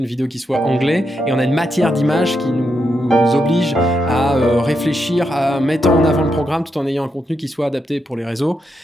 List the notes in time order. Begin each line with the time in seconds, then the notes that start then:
0.53 A#2 A#4 D5 G5
0.87 D4
1.18 A#3 A#4 D5 F5
1.51 D4
1.81 A2 A4 C5 D#5
2.12 C4 F4 A4 C5
2.44 D#3
2.78 C4
3.11 A#2 A#4 D5 G5
3.43 A#3 D4
3.75 F2 A4 C5 F5
4.08 A3 D#4
4.42 A#2 F4 A#4 D5
4.78 D4
5.13 F3
5.48 D4
5.83 A#1 F2 F3 A#3 D4 F4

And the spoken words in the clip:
une vidéo qui soit anglais. Et on a une matière d'image qui nous oblige à réfléchir, à mettre en avant le programme tout en ayant un contenu qui soit adapté pour les réseaux.